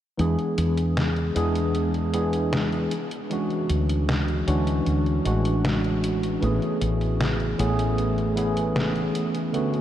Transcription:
0.17 0.35 E2 medium
0.17 1.31 E3 medium
0.17 1.31 G#3 medium
0.17 1.31 B3 medium
0.17 1.32 D4 medium
0.17 1.32 G#4 loud
0.17 closed hi-hat soft
0.39 closed hi-hat soft
0.58 1.30 E2 medium
0.58 closed hi-hat medium
0.77 closed hi-hat medium
0.97 snare loud
0.97 closed hi-hat medium
1.16 closed hi-hat soft
1.35 2.86 E2 loud
1.35 2.09 E3 medium
1.35 2.09 G#3 medium
1.35 2.09 B3 medium
1.35 2.09 D4 medium
1.35 2.10 G#4 loud
1.35 closed hi-hat medium
1.55 closed hi-hat medium
1.75 closed hi-hat medium
1.94 closed hi-hat soft
2.13 2.89 E3 medium
2.13 2.89 G#3 medium
2.13 2.89 B3 medium
2.13 2.90 D4 medium
2.13 2.90 G#4 medium
2.13 closed hi-hat medium
2.33 closed hi-hat soft
2.53 snare loud
2.53 closed hi-hat medium
2.72 closed hi-hat soft
2.91 closed hi-hat medium
3.11 closed hi-hat soft
3.30 4.43 E3 medium
3.30 4.43 G#3 medium
3.30 4.43 C#4 medium
3.30 4.44 D4 medium
3.30 4.44 F#4 loud
3.30 closed hi-hat medium
3.50 closed hi-hat soft
3.70 4.42 D2 medium
3.70 closed hi-hat loud
3.89 closed hi-hat medium
4.09 snare loud
4.09 closed hi-hat medium
4.28 closed hi-hat soft
4.47 4.80 D2 loud
4.47 5.21 E3 medium
4.47 5.21 G#3 medium
4.47 5.21 C#4 medium
4.47 5.21 D4 medium
4.47 5.21 F#4 loud
4.47 closed hi-hat medium
4.67 closed hi-hat medium
4.86 5.19 D2 medium
4.86 closed hi-hat medium
5.06 closed hi-hat soft
5.24 6.37 A1 loud
5.24 6.37 E3 medium
5.24 6.38 G#3 medium
5.24 6.38 C#4 medium
5.24 6.38 D4 medium
5.24 6.39 F#4 medium
5.24 closed hi-hat medium
5.45 closed hi-hat soft
5.65 snare loud
5.65 closed hi-hat medium
5.84 closed hi-hat soft
6.04 closed hi-hat medium
6.23 closed hi-hat medium
6.41 6.59 A1 medium
6.41 7.54 E3 medium
6.41 7.54 A3 medium
6.41 7.55 B3 medium
6.41 7.55 C#4 medium
6.41 7.55 G#4 loud
6.41 closed hi-hat soft
6.62 closed hi-hat soft
6.82 7.54 A1 medium
6.82 closed hi-hat medium
7.01 closed hi-hat medium
7.21 snare loud
7.21 closed hi-hat medium
7.40 closed hi-hat soft
7.59 9.10 A1 loud
7.59 8.32 E3 medium
7.59 8.33 A3 medium
7.59 8.33 B3 medium
7.59 8.33 C#4 medium
7.59 8.33 G#4 loud
7.59 closed hi-hat medium
7.79 closed hi-hat medium
7.98 closed hi-hat soft
8.18 closed hi-hat soft
8.35 9.49 E3 medium
8.35 9.49 A3 medium
8.35 9.49 B3 medium
8.35 9.50 C#4 medium
8.35 9.50 G#4 medium
8.35 closed hi-hat medium
8.57 closed hi-hat soft
8.76 snare loud
8.76 closed hi-hat medium
8.96 closed hi-hat soft
9.15 closed hi-hat medium
9.35 closed hi-hat soft
9.53 9.80 D3 medium
9.53 9.80 A3 medium
9.53 9.80 B3 medium
9.53 9.80 C#4 medium
9.53 9.80 F#4 loud
9.53 closed hi-hat soft
9.74 closed hi-hat soft

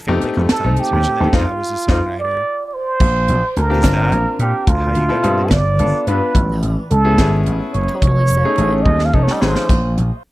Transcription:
0.08 0.20 F2 medium
0.08 0.59 A3 medium
0.08 0.59 C4 medium
0.08 0.59 D#4 medium
0.08 0.59 G4 medium
0.22 muted slap bass stroke soft
0.22 closed hi-hat medium
0.37 0.48 F2 medium
0.49 0.81 A4 medium
0.49 muted slap bass stroke soft
0.49 snare loud
0.49 closed hi-hat medium
0.64 0.76 C2 medium
0.64 1.15 A3 medium
0.64 1.15 C4 medium
0.64 1.15 D#4 medium
0.64 1.15 A4 medium
0.76 1.34 G4 loud
0.76 closed hi-hat medium
0.93 1.04 D#2 medium
1.05 closed hi-hat medium
1.20 1.32 D#2 medium
1.20 1.34 A3 medium
1.20 1.32 C4 medium
1.20 1.32 D#4 medium
1.20 1.34 A4 medium
1.33 1.43 F2 medium
1.33 1.42 C4 medium
1.33 1.42 D#4 medium
1.33 1.42 F4 medium
1.33 2.14 F4 medium
1.33 kick medium
1.33 snare medium
1.88 1.99 F2 medium
1.88 1.98 C4 medium
1.88 1.98 D#4 medium
1.88 1.98 F4 medium
1.88 kick medium
1.88 snare medium
2.19 2.66 D5 medium
2.66 2.75 D5 medium
2.74 3.59 C5 medium
3.00 3.25 A#1 medium
3.00 kick loud
3.00 crash medium
3.28 3.41 A#1 medium
3.28 closed hi-hat medium
3.57 3.81 D2 medium
3.57 4.40 A#4 medium
3.57 closed hi-hat medium
3.70 3.81 C4 medium
3.70 3.82 D4 medium
3.70 3.82 F4 medium
3.70 3.83 G4 medium
3.83 4.08 G1 medium
3.83 4.67 C4 medium
3.83 4.67 D4 medium
3.83 4.67 F4 medium
3.83 4.67 A#4 medium
3.83 kick medium
3.83 snare loud
3.83 closed hi-hat medium
4.12 4.24 A#1 medium
4.12 closed hi-hat medium
4.39 4.52 A#2 medium
4.39 4.70 G4 medium
4.39 closed hi-hat medium
4.67 4.92 D2 medium
4.67 5.53 F4 loud
4.67 kick loud
4.67 closed hi-hat medium
4.95 5.08 D2 medium
4.95 closed hi-hat medium
5.09 5.22 C4 medium
5.09 5.21 E4 medium
5.09 5.21 F4 medium
5.09 5.21 A4 medium
5.23 5.48 G2 medium
5.23 5.51 C4 medium
5.23 5.51 E4 medium
5.23 5.51 F4 medium
5.23 5.51 A4 medium
5.23 closed hi-hat medium
5.51 5.76 G1 medium
5.51 6.09 D5 loud
5.51 kick medium
5.51 snare loud
5.51 closed hi-hat medium
5.79 5.91 G1 medium
5.79 6.05 B3 medium
5.79 6.05 D4 medium
5.79 6.05 F4 medium
5.79 6.05 A4 medium
5.79 closed hi-hat medium
6.07 6.19 G2 medium
6.07 6.35 B3 medium
6.07 6.35 D4 medium
6.07 6.35 F4 medium
6.07 6.35 B4 medium
6.07 6.64 B4 medium
6.07 closed hi-hat medium
6.35 6.59 A1 loud
6.35 kick medium
6.35 closed hi-hat medium
6.63 6.75 A1 medium
6.63 closed hi-hat medium
6.91 7.15 C#2 medium
6.91 7.43 A4 loud
6.91 closed hi-hat medium
7.04 7.17 B3 medium
7.04 7.17 C#4 medium
7.04 7.17 E4 medium
7.04 7.17 G#4 medium
7.18 7.43 G#1 medium
7.18 8.02 B3 medium
7.18 8.02 C#4 medium
7.18 8.02 E4 medium
7.18 8.02 G#4 medium
7.18 kick medium
7.18 snare loud
7.18 closed hi-hat medium
7.46 7.59 A1 medium
7.46 closed hi-hat medium
7.73 7.87 F#1 medium
7.73 7.99 C#5 medium
7.73 closed hi-hat medium
7.99 8.27 F1 loud
7.99 8.84 C#5 loud
7.99 kick loud
7.99 closed hi-hat medium
8.30 8.42 F1 medium
8.30 closed hi-hat medium
8.45 8.57 A3 medium
8.45 8.57 C#4 medium
8.45 8.57 D#4 medium
8.45 8.56 G#4 medium
8.58 8.82 A1 medium
8.58 9.09 A3 medium
8.58 9.09 C#4 medium
8.58 9.09 D#4 medium
8.58 9.09 G#4 medium
8.58 closed hi-hat medium
8.82 9.10 D#2 medium
8.82 9.07 D#5 loud
8.82 kick medium
8.82 high tom medium
8.99 snare medium
9.05 9.16 F5 medium
9.13 9.26 F1 medium
9.13 9.39 A3 medium
9.13 9.39 C#4 medium
9.13 9.39 D#4 medium
9.13 9.39 A4 medium
9.13 9.25 D#5 medium
9.13 kick medium
9.23 9.34 C#5 medium
9.28 snare medium
9.33 9.43 D#5 medium
9.41 9.54 G#1 medium
9.41 9.69 A3 medium
9.41 9.69 C#4 medium
9.41 9.69 D#4 medium
9.41 9.69 G#4 medium
9.41 9.97 C5 medium
9.41 snare medium
9.55 snare medium
9.69 9.94 A#1 loud
9.69 kick loud
9.69 closed hi-hat medium
9.69 splash medium
9.98 10.10 A#1 medium
9.98 closed hi-hat medium

